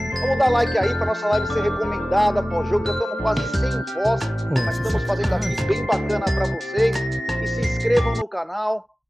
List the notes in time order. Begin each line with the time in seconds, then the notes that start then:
Already playing: F3 A3 D4 A4 C5 C7
0.12 F1 C5 A6
0.46 E1 D4
0.67 G6
0.80 F1 F3 F6
1.16 A4
1.32 F1 F6
1.49 F1 D4 D6
1.82 E1 A#4
1.99 C5
2.16 A3
2.50 A4
2.85 F1 C5 F6
3.19 A#1 D4
3.36 F6, snare
3.52 C2 C3 G6, kick, closed hi-hat, shaker
3.71 shaker
3.87 G4, closed hi-hat, shaker
4.05 C2, shaker
4.21 A1 E4, cross-stick, clap, closed hi-hat, shaker
4.38 shaker
4.56 A#1 C5 A6, cross-stick, closed hi-hat, shaker
4.73 shaker
4.90 A#3, kick, closed hi-hat, shaker
5.07 shaker
5.24 G4, kick, cross-stick, closed hi-hat, shaker
5.41 C7, shaker
5.58 G1 C5, cross-stick, clap, closed hi-hat, shaker
5.75 shaker
5.92 D2 E4, cross-stick, closed hi-hat, shaker
6.09 shaker
6.27 C2 C3 A6, kick, closed hi-hat, shaker
6.44 shaker
6.60 G4, closed hi-hat, shaker
6.77 C2, shaker
6.94 E4 A#6, cross-stick, clap, closed hi-hat, shaker
7.12 shaker
7.28 A#1 C5, cross-stick, closed hi-hat, shaker
7.46 shaker
7.62 A#3 C7, kick, closed hi-hat, shaker
7.80 shaker
7.96 G4 D6, kick, cross-stick, closed hi-hat, shaker
8.15 shaker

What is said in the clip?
Vamos dar like aí para nossa live ser recomendada pós-jogo. Já estamos quase sem voz, Pô, mas estamos fazendo aqui bem bacana para vocês. E se inscrevam no canal